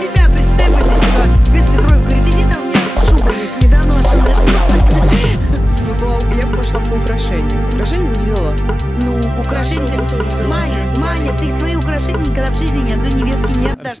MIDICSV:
0, 0, Header, 1, 6, 480
1, 0, Start_track
1, 0, Key_signature, -2, "minor"
1, 0, Tempo, 431655
1, 177, Time_signature, 4, 2, 24, 8
1, 15284, End_track
2, 0, Start_track
2, 0, Title_t, "Supersaw synth"
2, 0, Program_c, 0, 81
2, 0, Note_on_c, 0, 55, 86
2, 0, Note_on_c, 0, 60, 76
2, 0, Note_on_c, 0, 65, 94
2, 5893, Note_off_c, 0, 55, 0
2, 5893, Note_off_c, 0, 60, 0
2, 5918, Note_off_c, 0, 65, 0
2, 5938, Note_on_c, 0, 58, 80
2, 5938, Note_on_c, 0, 67, 72
2, 5938, Note_on_c, 0, 69, 85
2, 9739, Note_off_c, 0, 58, 0
2, 9739, Note_off_c, 0, 69, 0
2, 9777, Note_on_c, 0, 60, 78
2, 9777, Note_on_c, 0, 76, 89
2, 13579, Note_off_c, 0, 60, 0
2, 13579, Note_off_c, 0, 76, 0
2, 13616, Note_on_c, 0, 69, 90
2, 13617, Note_on_c, 0, 58, 80
2, 15284, Note_off_c, 0, 58, 0
2, 15284, Note_off_c, 0, 67, 0
2, 15284, Note_off_c, 0, 69, 0
2, 15284, End_track
3, 0, Start_track
3, 0, Title_t, "Wobble bass"
3, 0, Program_c, 1, 39
3, 303, Note_on_c, 1, 29, 98
3, 639, Note_off_c, 1, 29, 0
3, 1377, Note_on_c, 1, 34, 100
3, 1839, Note_off_c, 1, 34, 0
3, 1857, Note_on_c, 1, 31, 101
3, 2079, Note_off_c, 1, 31, 0
3, 2097, Note_on_c, 1, 31, 96
3, 2799, Note_off_c, 1, 31, 0
3, 4143, Note_on_c, 1, 29, 100
3, 4479, Note_off_c, 1, 29, 0
3, 5697, Note_on_c, 1, 31, 99
3, 5919, Note_off_c, 1, 31, 0
3, 5937, Note_on_c, 1, 31, 84
3, 9754, Note_off_c, 1, 31, 0
3, 9777, Note_on_c, 1, 36, 85
3, 13594, Note_off_c, 1, 36, 0
3, 13617, Note_on_c, 1, 31, 87
3, 15284, Note_off_c, 1, 31, 0
3, 15284, End_track
4, 0, Start_track
4, 0, Title_t, "Wobble bass"
4, 0, Program_c, 2, 39
4, 657, Note_on_c, 2, 31, 105
4, 879, Note_off_c, 2, 31, 0
4, 897, Note_on_c, 2, 29, 97
4, 1359, Note_off_c, 2, 29, 0
4, 3297, Note_on_c, 2, 29, 103
4, 3643, Note_off_c, 2, 29, 0
4, 4497, Note_on_c, 2, 31, 101
4, 4719, Note_off_c, 2, 31, 0
4, 4738, Note_on_c, 2, 29, 101
4, 5199, Note_off_c, 2, 29, 0
4, 5217, Note_on_c, 2, 31, 103
4, 5679, Note_off_c, 2, 31, 0
4, 15284, End_track
5, 0, Start_track
5, 0, Title_t, "Impact"
5, 0, Program_c, 3, 103
5, 5937, Note_on_c, 3, 60, 70
5, 7857, Note_off_c, 3, 60, 0
5, 15284, End_track
6, 0, Start_track
6, 0, Title_t, "Drums"
6, 177, Note_on_c, 9, 36, 114
6, 178, Note_on_c, 9, 42, 73
6, 288, Note_off_c, 9, 36, 0
6, 289, Note_off_c, 9, 42, 0
6, 417, Note_on_c, 9, 42, 53
6, 529, Note_off_c, 9, 42, 0
6, 657, Note_on_c, 9, 42, 82
6, 768, Note_off_c, 9, 42, 0
6, 897, Note_on_c, 9, 37, 63
6, 897, Note_on_c, 9, 42, 54
6, 1008, Note_off_c, 9, 37, 0
6, 1008, Note_off_c, 9, 42, 0
6, 1024, Note_on_c, 9, 37, 56
6, 1135, Note_off_c, 9, 37, 0
6, 1137, Note_on_c, 9, 38, 112
6, 1137, Note_on_c, 9, 39, 85
6, 1137, Note_on_c, 9, 42, 79
6, 1249, Note_off_c, 9, 38, 0
6, 1249, Note_off_c, 9, 39, 0
6, 1249, Note_off_c, 9, 42, 0
6, 1377, Note_on_c, 9, 42, 64
6, 1489, Note_off_c, 9, 42, 0
6, 1503, Note_on_c, 9, 36, 62
6, 1615, Note_off_c, 9, 36, 0
6, 1617, Note_on_c, 9, 42, 79
6, 1728, Note_off_c, 9, 42, 0
6, 1857, Note_on_c, 9, 42, 54
6, 1968, Note_off_c, 9, 42, 0
6, 1983, Note_on_c, 9, 37, 83
6, 2095, Note_off_c, 9, 37, 0
6, 2097, Note_on_c, 9, 36, 118
6, 2097, Note_on_c, 9, 42, 78
6, 2208, Note_off_c, 9, 36, 0
6, 2209, Note_off_c, 9, 42, 0
6, 2337, Note_on_c, 9, 42, 55
6, 2448, Note_off_c, 9, 42, 0
6, 2577, Note_on_c, 9, 42, 86
6, 2688, Note_off_c, 9, 42, 0
6, 2817, Note_on_c, 9, 42, 55
6, 2928, Note_off_c, 9, 42, 0
6, 3057, Note_on_c, 9, 38, 117
6, 3057, Note_on_c, 9, 39, 89
6, 3057, Note_on_c, 9, 42, 80
6, 3168, Note_off_c, 9, 38, 0
6, 3168, Note_off_c, 9, 39, 0
6, 3168, Note_off_c, 9, 42, 0
6, 3183, Note_on_c, 9, 37, 56
6, 3294, Note_off_c, 9, 37, 0
6, 3297, Note_on_c, 9, 42, 64
6, 3408, Note_off_c, 9, 42, 0
6, 3423, Note_on_c, 9, 36, 61
6, 3423, Note_on_c, 9, 37, 85
6, 3534, Note_off_c, 9, 36, 0
6, 3534, Note_off_c, 9, 37, 0
6, 3537, Note_on_c, 9, 42, 82
6, 3648, Note_off_c, 9, 42, 0
6, 3663, Note_on_c, 9, 37, 87
6, 3775, Note_off_c, 9, 37, 0
6, 3777, Note_on_c, 9, 42, 56
6, 3888, Note_off_c, 9, 42, 0
6, 4017, Note_on_c, 9, 36, 121
6, 4017, Note_on_c, 9, 42, 81
6, 4128, Note_off_c, 9, 36, 0
6, 4128, Note_off_c, 9, 42, 0
6, 4257, Note_on_c, 9, 42, 57
6, 4368, Note_off_c, 9, 42, 0
6, 4497, Note_on_c, 9, 42, 87
6, 4609, Note_off_c, 9, 42, 0
6, 4624, Note_on_c, 9, 42, 41
6, 4735, Note_off_c, 9, 42, 0
6, 4737, Note_on_c, 9, 37, 65
6, 4737, Note_on_c, 9, 42, 56
6, 4849, Note_off_c, 9, 37, 0
6, 4849, Note_off_c, 9, 42, 0
6, 4864, Note_on_c, 9, 37, 58
6, 4864, Note_on_c, 9, 42, 39
6, 4975, Note_off_c, 9, 37, 0
6, 4975, Note_off_c, 9, 42, 0
6, 4977, Note_on_c, 9, 38, 114
6, 4977, Note_on_c, 9, 39, 93
6, 4977, Note_on_c, 9, 42, 87
6, 5089, Note_off_c, 9, 38, 0
6, 5089, Note_off_c, 9, 39, 0
6, 5089, Note_off_c, 9, 42, 0
6, 5218, Note_on_c, 9, 38, 60
6, 5218, Note_on_c, 9, 42, 64
6, 5218, Note_on_c, 9, 48, 65
6, 5329, Note_off_c, 9, 38, 0
6, 5329, Note_off_c, 9, 42, 0
6, 5329, Note_off_c, 9, 48, 0
6, 5344, Note_on_c, 9, 36, 61
6, 5455, Note_off_c, 9, 36, 0
6, 5457, Note_on_c, 9, 42, 83
6, 5457, Note_on_c, 9, 47, 80
6, 5569, Note_off_c, 9, 42, 0
6, 5569, Note_off_c, 9, 47, 0
6, 5584, Note_on_c, 9, 47, 80
6, 5695, Note_off_c, 9, 47, 0
6, 5698, Note_on_c, 9, 38, 96
6, 5698, Note_on_c, 9, 42, 58
6, 5809, Note_off_c, 9, 38, 0
6, 5809, Note_off_c, 9, 42, 0
6, 5824, Note_on_c, 9, 37, 86
6, 5824, Note_on_c, 9, 45, 91
6, 5936, Note_off_c, 9, 37, 0
6, 5936, Note_off_c, 9, 45, 0
6, 5938, Note_on_c, 9, 42, 73
6, 6049, Note_off_c, 9, 42, 0
6, 6178, Note_on_c, 9, 42, 49
6, 6290, Note_off_c, 9, 42, 0
6, 6418, Note_on_c, 9, 42, 75
6, 6529, Note_off_c, 9, 42, 0
6, 6658, Note_on_c, 9, 42, 48
6, 6769, Note_off_c, 9, 42, 0
6, 6898, Note_on_c, 9, 42, 75
6, 7009, Note_off_c, 9, 42, 0
6, 7024, Note_on_c, 9, 37, 48
6, 7135, Note_off_c, 9, 37, 0
6, 7137, Note_on_c, 9, 42, 57
6, 7248, Note_off_c, 9, 42, 0
6, 7264, Note_on_c, 9, 37, 69
6, 7375, Note_off_c, 9, 37, 0
6, 7377, Note_on_c, 9, 42, 73
6, 7488, Note_off_c, 9, 42, 0
6, 7504, Note_on_c, 9, 37, 74
6, 7615, Note_off_c, 9, 37, 0
6, 7618, Note_on_c, 9, 42, 49
6, 7729, Note_off_c, 9, 42, 0
6, 7857, Note_on_c, 9, 42, 68
6, 7969, Note_off_c, 9, 42, 0
6, 8097, Note_on_c, 9, 42, 47
6, 8209, Note_off_c, 9, 42, 0
6, 8337, Note_on_c, 9, 42, 73
6, 8448, Note_off_c, 9, 42, 0
6, 8577, Note_on_c, 9, 42, 48
6, 8689, Note_off_c, 9, 42, 0
6, 8704, Note_on_c, 9, 37, 45
6, 8815, Note_off_c, 9, 37, 0
6, 8818, Note_on_c, 9, 42, 72
6, 8929, Note_off_c, 9, 42, 0
6, 9058, Note_on_c, 9, 42, 56
6, 9169, Note_off_c, 9, 42, 0
6, 9298, Note_on_c, 9, 42, 74
6, 9409, Note_off_c, 9, 42, 0
6, 9538, Note_on_c, 9, 42, 49
6, 9649, Note_off_c, 9, 42, 0
6, 9664, Note_on_c, 9, 37, 72
6, 9775, Note_off_c, 9, 37, 0
6, 9778, Note_on_c, 9, 42, 69
6, 9889, Note_off_c, 9, 42, 0
6, 10018, Note_on_c, 9, 42, 48
6, 10129, Note_off_c, 9, 42, 0
6, 10257, Note_on_c, 9, 42, 68
6, 10369, Note_off_c, 9, 42, 0
6, 10497, Note_on_c, 9, 42, 46
6, 10609, Note_off_c, 9, 42, 0
6, 10737, Note_on_c, 9, 42, 69
6, 10848, Note_off_c, 9, 42, 0
6, 10864, Note_on_c, 9, 37, 46
6, 10975, Note_off_c, 9, 37, 0
6, 10977, Note_on_c, 9, 42, 55
6, 11088, Note_off_c, 9, 42, 0
6, 11103, Note_on_c, 9, 37, 68
6, 11214, Note_off_c, 9, 37, 0
6, 11217, Note_on_c, 9, 42, 70
6, 11328, Note_off_c, 9, 42, 0
6, 11344, Note_on_c, 9, 37, 73
6, 11455, Note_off_c, 9, 37, 0
6, 11457, Note_on_c, 9, 42, 47
6, 11568, Note_off_c, 9, 42, 0
6, 11697, Note_on_c, 9, 42, 66
6, 11809, Note_off_c, 9, 42, 0
6, 11937, Note_on_c, 9, 42, 45
6, 12049, Note_off_c, 9, 42, 0
6, 12178, Note_on_c, 9, 42, 68
6, 12289, Note_off_c, 9, 42, 0
6, 12304, Note_on_c, 9, 42, 33
6, 12415, Note_off_c, 9, 42, 0
6, 12418, Note_on_c, 9, 42, 47
6, 12529, Note_off_c, 9, 42, 0
6, 12544, Note_on_c, 9, 37, 47
6, 12544, Note_on_c, 9, 42, 32
6, 12655, Note_off_c, 9, 37, 0
6, 12655, Note_off_c, 9, 42, 0
6, 12658, Note_on_c, 9, 42, 70
6, 12769, Note_off_c, 9, 42, 0
6, 12897, Note_on_c, 9, 42, 54
6, 13008, Note_off_c, 9, 42, 0
6, 13138, Note_on_c, 9, 42, 67
6, 13249, Note_off_c, 9, 42, 0
6, 13377, Note_on_c, 9, 42, 45
6, 13489, Note_off_c, 9, 42, 0
6, 13504, Note_on_c, 9, 37, 69
6, 13615, Note_off_c, 9, 37, 0
6, 13617, Note_on_c, 9, 42, 66
6, 13728, Note_off_c, 9, 42, 0
6, 13857, Note_on_c, 9, 42, 45
6, 13968, Note_off_c, 9, 42, 0
6, 14097, Note_on_c, 9, 42, 70
6, 14208, Note_off_c, 9, 42, 0
6, 14337, Note_on_c, 9, 42, 46
6, 14448, Note_off_c, 9, 42, 0
6, 14577, Note_on_c, 9, 42, 68
6, 14688, Note_off_c, 9, 42, 0
6, 14703, Note_on_c, 9, 37, 47
6, 14814, Note_off_c, 9, 37, 0
6, 14817, Note_on_c, 9, 42, 51
6, 14928, Note_off_c, 9, 42, 0
6, 14943, Note_on_c, 9, 37, 72
6, 15054, Note_off_c, 9, 37, 0
6, 15057, Note_on_c, 9, 42, 67
6, 15168, Note_off_c, 9, 42, 0
6, 15183, Note_on_c, 9, 37, 76
6, 15284, Note_off_c, 9, 37, 0
6, 15284, End_track
0, 0, End_of_file